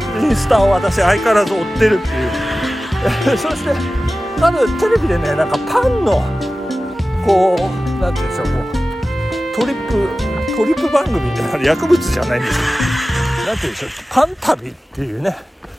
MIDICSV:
0, 0, Header, 1, 6, 480
1, 0, Start_track
1, 0, Tempo, 581395
1, 727, Time_signature, 7, 3, 24, 8
1, 11103, End_track
2, 0, Start_track
2, 0, Title_t, "Trumpet"
2, 0, Program_c, 0, 56
2, 18, Note_on_c, 0, 67, 89
2, 501, Note_on_c, 0, 69, 108
2, 513, Note_off_c, 0, 67, 0
2, 1212, Note_off_c, 0, 69, 0
2, 1217, Note_on_c, 0, 69, 98
2, 1661, Note_off_c, 0, 69, 0
2, 1701, Note_on_c, 0, 64, 88
2, 2203, Note_off_c, 0, 64, 0
2, 2417, Note_on_c, 0, 67, 100
2, 2862, Note_off_c, 0, 67, 0
2, 2899, Note_on_c, 0, 65, 88
2, 3387, Note_on_c, 0, 67, 94
2, 3399, Note_off_c, 0, 65, 0
2, 3623, Note_on_c, 0, 65, 89
2, 3635, Note_off_c, 0, 67, 0
2, 4103, Note_on_c, 0, 67, 90
2, 4115, Note_off_c, 0, 65, 0
2, 5538, Note_off_c, 0, 67, 0
2, 5719, Note_on_c, 0, 70, 60
2, 5789, Note_on_c, 0, 69, 86
2, 5802, Note_off_c, 0, 70, 0
2, 6259, Note_on_c, 0, 67, 79
2, 6272, Note_off_c, 0, 69, 0
2, 6736, Note_off_c, 0, 67, 0
2, 6741, Note_on_c, 0, 69, 86
2, 7183, Note_off_c, 0, 69, 0
2, 7220, Note_on_c, 0, 70, 89
2, 7464, Note_on_c, 0, 72, 100
2, 7476, Note_off_c, 0, 70, 0
2, 7934, Note_on_c, 0, 70, 95
2, 7947, Note_off_c, 0, 72, 0
2, 8417, Note_on_c, 0, 72, 96
2, 8430, Note_off_c, 0, 70, 0
2, 8883, Note_off_c, 0, 72, 0
2, 8888, Note_on_c, 0, 74, 104
2, 9132, Note_on_c, 0, 67, 100
2, 9144, Note_off_c, 0, 74, 0
2, 9615, Note_on_c, 0, 65, 86
2, 9627, Note_off_c, 0, 67, 0
2, 10090, Note_on_c, 0, 69, 84
2, 10102, Note_off_c, 0, 65, 0
2, 10587, Note_off_c, 0, 69, 0
2, 10811, Note_on_c, 0, 70, 115
2, 11103, Note_off_c, 0, 70, 0
2, 11103, End_track
3, 0, Start_track
3, 0, Title_t, "Tonewheel organ"
3, 0, Program_c, 1, 16
3, 2, Note_on_c, 1, 53, 64
3, 5, Note_on_c, 1, 65, 59
3, 5, Note_on_c, 1, 67, 60
3, 7, Note_on_c, 1, 72, 75
3, 172, Note_off_c, 1, 53, 0
3, 173, Note_off_c, 1, 65, 0
3, 173, Note_off_c, 1, 67, 0
3, 174, Note_off_c, 1, 72, 0
3, 960, Note_on_c, 1, 57, 65
3, 961, Note_on_c, 1, 67, 58
3, 962, Note_on_c, 1, 64, 60
3, 963, Note_on_c, 1, 72, 69
3, 1637, Note_off_c, 1, 57, 0
3, 1638, Note_off_c, 1, 64, 0
3, 1638, Note_off_c, 1, 67, 0
3, 1639, Note_off_c, 1, 72, 0
3, 1685, Note_on_c, 1, 57, 64
3, 1686, Note_on_c, 1, 67, 62
3, 1687, Note_on_c, 1, 64, 64
3, 1688, Note_on_c, 1, 72, 70
3, 2361, Note_off_c, 1, 57, 0
3, 2361, Note_off_c, 1, 67, 0
3, 2362, Note_off_c, 1, 64, 0
3, 2362, Note_off_c, 1, 72, 0
3, 2647, Note_on_c, 1, 58, 61
3, 2647, Note_on_c, 1, 72, 52
3, 2648, Note_on_c, 1, 65, 57
3, 2648, Note_on_c, 1, 74, 67
3, 3322, Note_off_c, 1, 58, 0
3, 3322, Note_off_c, 1, 72, 0
3, 3322, Note_off_c, 1, 74, 0
3, 3323, Note_off_c, 1, 65, 0
3, 3365, Note_on_c, 1, 58, 70
3, 3366, Note_on_c, 1, 65, 65
3, 3369, Note_on_c, 1, 72, 65
3, 3369, Note_on_c, 1, 74, 77
3, 3705, Note_off_c, 1, 58, 0
3, 3705, Note_off_c, 1, 65, 0
3, 3707, Note_off_c, 1, 72, 0
3, 3707, Note_off_c, 1, 74, 0
3, 4328, Note_on_c, 1, 55, 60
3, 4328, Note_on_c, 1, 62, 50
3, 4331, Note_on_c, 1, 70, 63
3, 4332, Note_on_c, 1, 65, 55
3, 4667, Note_off_c, 1, 55, 0
3, 4667, Note_off_c, 1, 62, 0
3, 4668, Note_off_c, 1, 70, 0
3, 4669, Note_off_c, 1, 65, 0
3, 5047, Note_on_c, 1, 62, 62
3, 5047, Note_on_c, 1, 65, 64
3, 5048, Note_on_c, 1, 55, 69
3, 5050, Note_on_c, 1, 70, 76
3, 5722, Note_off_c, 1, 55, 0
3, 5722, Note_off_c, 1, 62, 0
3, 5722, Note_off_c, 1, 65, 0
3, 5723, Note_off_c, 1, 70, 0
3, 6250, Note_on_c, 1, 65, 53
3, 6251, Note_on_c, 1, 53, 57
3, 6251, Note_on_c, 1, 67, 51
3, 6253, Note_on_c, 1, 72, 61
3, 6420, Note_off_c, 1, 53, 0
3, 6420, Note_off_c, 1, 65, 0
3, 6420, Note_off_c, 1, 67, 0
3, 6421, Note_off_c, 1, 72, 0
3, 6731, Note_on_c, 1, 53, 68
3, 6731, Note_on_c, 1, 65, 62
3, 6731, Note_on_c, 1, 67, 64
3, 6733, Note_on_c, 1, 72, 75
3, 7068, Note_off_c, 1, 53, 0
3, 7068, Note_off_c, 1, 65, 0
3, 7068, Note_off_c, 1, 67, 0
3, 7069, Note_off_c, 1, 72, 0
3, 7931, Note_on_c, 1, 64, 54
3, 7932, Note_on_c, 1, 55, 58
3, 7934, Note_on_c, 1, 72, 62
3, 7935, Note_on_c, 1, 67, 50
3, 8402, Note_off_c, 1, 64, 0
3, 8402, Note_off_c, 1, 67, 0
3, 8403, Note_off_c, 1, 72, 0
3, 8411, Note_on_c, 1, 57, 73
3, 8411, Note_on_c, 1, 67, 66
3, 8412, Note_on_c, 1, 64, 62
3, 8413, Note_on_c, 1, 72, 79
3, 8579, Note_off_c, 1, 57, 0
3, 8580, Note_off_c, 1, 64, 0
3, 8580, Note_off_c, 1, 67, 0
3, 8580, Note_off_c, 1, 72, 0
3, 8603, Note_off_c, 1, 55, 0
3, 9126, Note_on_c, 1, 46, 63
3, 9127, Note_on_c, 1, 62, 59
3, 9127, Note_on_c, 1, 72, 65
3, 9128, Note_on_c, 1, 58, 60
3, 9464, Note_off_c, 1, 46, 0
3, 9465, Note_off_c, 1, 58, 0
3, 9465, Note_off_c, 1, 62, 0
3, 9465, Note_off_c, 1, 72, 0
3, 9846, Note_on_c, 1, 46, 56
3, 9848, Note_on_c, 1, 58, 55
3, 9848, Note_on_c, 1, 62, 53
3, 9850, Note_on_c, 1, 72, 60
3, 10016, Note_off_c, 1, 46, 0
3, 10017, Note_off_c, 1, 58, 0
3, 10017, Note_off_c, 1, 62, 0
3, 10018, Note_off_c, 1, 72, 0
3, 10803, Note_on_c, 1, 48, 72
3, 10806, Note_on_c, 1, 58, 64
3, 10807, Note_on_c, 1, 65, 62
3, 10808, Note_on_c, 1, 72, 81
3, 10974, Note_off_c, 1, 48, 0
3, 10975, Note_off_c, 1, 58, 0
3, 10976, Note_off_c, 1, 65, 0
3, 10976, Note_off_c, 1, 72, 0
3, 11103, End_track
4, 0, Start_track
4, 0, Title_t, "Synth arpeggio sound"
4, 0, Program_c, 2, 84
4, 241, Note_on_c, 2, 62, 73
4, 388, Note_off_c, 2, 62, 0
4, 478, Note_on_c, 2, 60, 72
4, 626, Note_off_c, 2, 60, 0
4, 964, Note_on_c, 2, 64, 74
4, 1111, Note_off_c, 2, 64, 0
4, 1203, Note_on_c, 2, 62, 80
4, 1350, Note_off_c, 2, 62, 0
4, 1445, Note_on_c, 2, 60, 69
4, 1737, Note_off_c, 2, 60, 0
4, 1925, Note_on_c, 2, 62, 73
4, 2072, Note_off_c, 2, 62, 0
4, 2166, Note_on_c, 2, 60, 79
4, 2313, Note_off_c, 2, 60, 0
4, 2647, Note_on_c, 2, 65, 75
4, 2794, Note_off_c, 2, 65, 0
4, 2887, Note_on_c, 2, 62, 92
4, 3033, Note_off_c, 2, 62, 0
4, 3124, Note_on_c, 2, 60, 70
4, 3417, Note_off_c, 2, 60, 0
4, 3606, Note_on_c, 2, 62, 74
4, 3754, Note_off_c, 2, 62, 0
4, 3849, Note_on_c, 2, 60, 75
4, 3996, Note_off_c, 2, 60, 0
4, 4330, Note_on_c, 2, 65, 77
4, 4476, Note_off_c, 2, 65, 0
4, 4573, Note_on_c, 2, 62, 84
4, 4718, Note_off_c, 2, 62, 0
4, 4812, Note_on_c, 2, 60, 71
4, 5103, Note_off_c, 2, 60, 0
4, 5289, Note_on_c, 2, 62, 71
4, 5435, Note_off_c, 2, 62, 0
4, 5527, Note_on_c, 2, 60, 73
4, 5674, Note_off_c, 2, 60, 0
4, 6012, Note_on_c, 2, 65, 77
4, 6158, Note_off_c, 2, 65, 0
4, 6249, Note_on_c, 2, 62, 85
4, 6395, Note_off_c, 2, 62, 0
4, 6489, Note_on_c, 2, 60, 76
4, 6780, Note_off_c, 2, 60, 0
4, 6970, Note_on_c, 2, 62, 76
4, 7116, Note_off_c, 2, 62, 0
4, 7212, Note_on_c, 2, 60, 76
4, 7357, Note_off_c, 2, 60, 0
4, 7692, Note_on_c, 2, 64, 73
4, 7837, Note_off_c, 2, 64, 0
4, 7933, Note_on_c, 2, 62, 93
4, 8078, Note_off_c, 2, 62, 0
4, 8171, Note_on_c, 2, 60, 75
4, 8461, Note_off_c, 2, 60, 0
4, 8650, Note_on_c, 2, 62, 79
4, 8795, Note_off_c, 2, 62, 0
4, 8890, Note_on_c, 2, 60, 76
4, 9036, Note_off_c, 2, 60, 0
4, 9366, Note_on_c, 2, 65, 80
4, 9513, Note_off_c, 2, 65, 0
4, 9606, Note_on_c, 2, 62, 89
4, 9753, Note_off_c, 2, 62, 0
4, 9847, Note_on_c, 2, 60, 71
4, 10138, Note_off_c, 2, 60, 0
4, 10324, Note_on_c, 2, 62, 75
4, 10471, Note_off_c, 2, 62, 0
4, 10564, Note_on_c, 2, 60, 80
4, 10711, Note_off_c, 2, 60, 0
4, 11045, Note_on_c, 2, 65, 73
4, 11103, Note_off_c, 2, 65, 0
4, 11103, End_track
5, 0, Start_track
5, 0, Title_t, "Upright bass"
5, 0, Program_c, 3, 32
5, 243, Note_on_c, 3, 29, 79
5, 335, Note_off_c, 3, 29, 0
5, 483, Note_on_c, 3, 31, 78
5, 575, Note_off_c, 3, 31, 0
5, 727, Note_on_c, 3, 33, 96
5, 910, Note_off_c, 3, 33, 0
5, 1445, Note_on_c, 3, 33, 82
5, 1538, Note_off_c, 3, 33, 0
5, 1684, Note_on_c, 3, 38, 91
5, 1868, Note_off_c, 3, 38, 0
5, 2410, Note_on_c, 3, 34, 82
5, 2501, Note_off_c, 3, 34, 0
5, 2530, Note_on_c, 3, 46, 82
5, 2713, Note_off_c, 3, 46, 0
5, 2890, Note_on_c, 3, 41, 82
5, 3164, Note_off_c, 3, 41, 0
5, 3253, Note_on_c, 3, 38, 78
5, 3435, Note_off_c, 3, 38, 0
5, 3608, Note_on_c, 3, 34, 78
5, 3701, Note_off_c, 3, 34, 0
5, 3855, Note_on_c, 3, 38, 74
5, 3945, Note_off_c, 3, 38, 0
5, 4090, Note_on_c, 3, 31, 94
5, 4273, Note_off_c, 3, 31, 0
5, 4813, Note_on_c, 3, 31, 80
5, 4904, Note_off_c, 3, 31, 0
5, 5051, Note_on_c, 3, 36, 89
5, 5234, Note_off_c, 3, 36, 0
5, 5773, Note_on_c, 3, 29, 82
5, 5864, Note_off_c, 3, 29, 0
5, 5889, Note_on_c, 3, 41, 83
5, 6073, Note_off_c, 3, 41, 0
5, 6251, Note_on_c, 3, 36, 80
5, 6525, Note_off_c, 3, 36, 0
5, 6612, Note_on_c, 3, 31, 74
5, 6794, Note_off_c, 3, 31, 0
5, 6970, Note_on_c, 3, 29, 86
5, 7062, Note_off_c, 3, 29, 0
5, 7209, Note_on_c, 3, 29, 78
5, 7302, Note_off_c, 3, 29, 0
5, 7453, Note_on_c, 3, 33, 99
5, 7635, Note_off_c, 3, 33, 0
5, 8169, Note_on_c, 3, 33, 89
5, 8261, Note_off_c, 3, 33, 0
5, 8408, Note_on_c, 3, 38, 92
5, 8591, Note_off_c, 3, 38, 0
5, 9131, Note_on_c, 3, 34, 85
5, 9222, Note_off_c, 3, 34, 0
5, 9250, Note_on_c, 3, 46, 86
5, 9432, Note_off_c, 3, 46, 0
5, 9605, Note_on_c, 3, 41, 80
5, 9880, Note_off_c, 3, 41, 0
5, 9966, Note_on_c, 3, 38, 83
5, 10150, Note_off_c, 3, 38, 0
5, 10324, Note_on_c, 3, 34, 81
5, 10417, Note_off_c, 3, 34, 0
5, 10564, Note_on_c, 3, 34, 78
5, 10657, Note_off_c, 3, 34, 0
5, 10807, Note_on_c, 3, 36, 89
5, 10990, Note_off_c, 3, 36, 0
5, 11103, End_track
6, 0, Start_track
6, 0, Title_t, "Drums"
6, 4, Note_on_c, 9, 42, 71
6, 86, Note_off_c, 9, 42, 0
6, 247, Note_on_c, 9, 42, 54
6, 330, Note_off_c, 9, 42, 0
6, 487, Note_on_c, 9, 42, 55
6, 570, Note_off_c, 9, 42, 0
6, 727, Note_on_c, 9, 36, 102
6, 728, Note_on_c, 9, 42, 78
6, 810, Note_off_c, 9, 36, 0
6, 811, Note_off_c, 9, 42, 0
6, 969, Note_on_c, 9, 42, 58
6, 1052, Note_off_c, 9, 42, 0
6, 1210, Note_on_c, 9, 38, 105
6, 1210, Note_on_c, 9, 42, 84
6, 1292, Note_off_c, 9, 38, 0
6, 1292, Note_off_c, 9, 42, 0
6, 1449, Note_on_c, 9, 42, 57
6, 1532, Note_off_c, 9, 42, 0
6, 1691, Note_on_c, 9, 42, 73
6, 1774, Note_off_c, 9, 42, 0
6, 1929, Note_on_c, 9, 42, 56
6, 2012, Note_off_c, 9, 42, 0
6, 2172, Note_on_c, 9, 38, 29
6, 2172, Note_on_c, 9, 42, 53
6, 2255, Note_off_c, 9, 38, 0
6, 2255, Note_off_c, 9, 42, 0
6, 2410, Note_on_c, 9, 36, 92
6, 2410, Note_on_c, 9, 42, 67
6, 2492, Note_off_c, 9, 36, 0
6, 2492, Note_off_c, 9, 42, 0
6, 2652, Note_on_c, 9, 42, 54
6, 2734, Note_off_c, 9, 42, 0
6, 2892, Note_on_c, 9, 38, 110
6, 2892, Note_on_c, 9, 42, 82
6, 2975, Note_off_c, 9, 38, 0
6, 2975, Note_off_c, 9, 42, 0
6, 3132, Note_on_c, 9, 42, 54
6, 3215, Note_off_c, 9, 42, 0
6, 3370, Note_on_c, 9, 42, 69
6, 3453, Note_off_c, 9, 42, 0
6, 3610, Note_on_c, 9, 42, 57
6, 3693, Note_off_c, 9, 42, 0
6, 3850, Note_on_c, 9, 42, 54
6, 3932, Note_off_c, 9, 42, 0
6, 4088, Note_on_c, 9, 42, 76
6, 4091, Note_on_c, 9, 36, 92
6, 4171, Note_off_c, 9, 42, 0
6, 4173, Note_off_c, 9, 36, 0
6, 4331, Note_on_c, 9, 42, 62
6, 4414, Note_off_c, 9, 42, 0
6, 4571, Note_on_c, 9, 38, 104
6, 4571, Note_on_c, 9, 42, 81
6, 4654, Note_off_c, 9, 38, 0
6, 4654, Note_off_c, 9, 42, 0
6, 4811, Note_on_c, 9, 42, 61
6, 4812, Note_on_c, 9, 36, 70
6, 4893, Note_off_c, 9, 42, 0
6, 4894, Note_off_c, 9, 36, 0
6, 5051, Note_on_c, 9, 38, 33
6, 5051, Note_on_c, 9, 42, 77
6, 5052, Note_on_c, 9, 36, 99
6, 5134, Note_off_c, 9, 36, 0
6, 5134, Note_off_c, 9, 38, 0
6, 5134, Note_off_c, 9, 42, 0
6, 5292, Note_on_c, 9, 38, 32
6, 5292, Note_on_c, 9, 42, 56
6, 5375, Note_off_c, 9, 38, 0
6, 5375, Note_off_c, 9, 42, 0
6, 5534, Note_on_c, 9, 42, 56
6, 5616, Note_off_c, 9, 42, 0
6, 5773, Note_on_c, 9, 36, 98
6, 5773, Note_on_c, 9, 42, 73
6, 5855, Note_off_c, 9, 36, 0
6, 5855, Note_off_c, 9, 42, 0
6, 6014, Note_on_c, 9, 42, 58
6, 6096, Note_off_c, 9, 42, 0
6, 6251, Note_on_c, 9, 38, 103
6, 6251, Note_on_c, 9, 42, 75
6, 6333, Note_off_c, 9, 38, 0
6, 6333, Note_off_c, 9, 42, 0
6, 6492, Note_on_c, 9, 42, 52
6, 6575, Note_off_c, 9, 42, 0
6, 6733, Note_on_c, 9, 42, 70
6, 6815, Note_off_c, 9, 42, 0
6, 6973, Note_on_c, 9, 42, 57
6, 7056, Note_off_c, 9, 42, 0
6, 7213, Note_on_c, 9, 42, 54
6, 7296, Note_off_c, 9, 42, 0
6, 7453, Note_on_c, 9, 36, 98
6, 7453, Note_on_c, 9, 42, 74
6, 7536, Note_off_c, 9, 36, 0
6, 7536, Note_off_c, 9, 42, 0
6, 7694, Note_on_c, 9, 38, 33
6, 7694, Note_on_c, 9, 42, 59
6, 7777, Note_off_c, 9, 38, 0
6, 7777, Note_off_c, 9, 42, 0
6, 7931, Note_on_c, 9, 38, 109
6, 7931, Note_on_c, 9, 42, 85
6, 8014, Note_off_c, 9, 38, 0
6, 8014, Note_off_c, 9, 42, 0
6, 8174, Note_on_c, 9, 42, 58
6, 8256, Note_off_c, 9, 42, 0
6, 8410, Note_on_c, 9, 42, 83
6, 8493, Note_off_c, 9, 42, 0
6, 8651, Note_on_c, 9, 42, 59
6, 8734, Note_off_c, 9, 42, 0
6, 8892, Note_on_c, 9, 38, 30
6, 8892, Note_on_c, 9, 42, 60
6, 8975, Note_off_c, 9, 38, 0
6, 8975, Note_off_c, 9, 42, 0
6, 9131, Note_on_c, 9, 36, 104
6, 9132, Note_on_c, 9, 42, 77
6, 9213, Note_off_c, 9, 36, 0
6, 9215, Note_off_c, 9, 42, 0
6, 9372, Note_on_c, 9, 42, 62
6, 9454, Note_off_c, 9, 42, 0
6, 9611, Note_on_c, 9, 38, 112
6, 9611, Note_on_c, 9, 42, 84
6, 9693, Note_off_c, 9, 38, 0
6, 9693, Note_off_c, 9, 42, 0
6, 9850, Note_on_c, 9, 38, 32
6, 9850, Note_on_c, 9, 42, 61
6, 9932, Note_off_c, 9, 38, 0
6, 9932, Note_off_c, 9, 42, 0
6, 10088, Note_on_c, 9, 42, 75
6, 10171, Note_off_c, 9, 42, 0
6, 10328, Note_on_c, 9, 38, 33
6, 10328, Note_on_c, 9, 42, 59
6, 10410, Note_off_c, 9, 38, 0
6, 10410, Note_off_c, 9, 42, 0
6, 10568, Note_on_c, 9, 42, 54
6, 10650, Note_off_c, 9, 42, 0
6, 10806, Note_on_c, 9, 42, 71
6, 10808, Note_on_c, 9, 36, 97
6, 10889, Note_off_c, 9, 42, 0
6, 10890, Note_off_c, 9, 36, 0
6, 11046, Note_on_c, 9, 42, 56
6, 11103, Note_off_c, 9, 42, 0
6, 11103, End_track
0, 0, End_of_file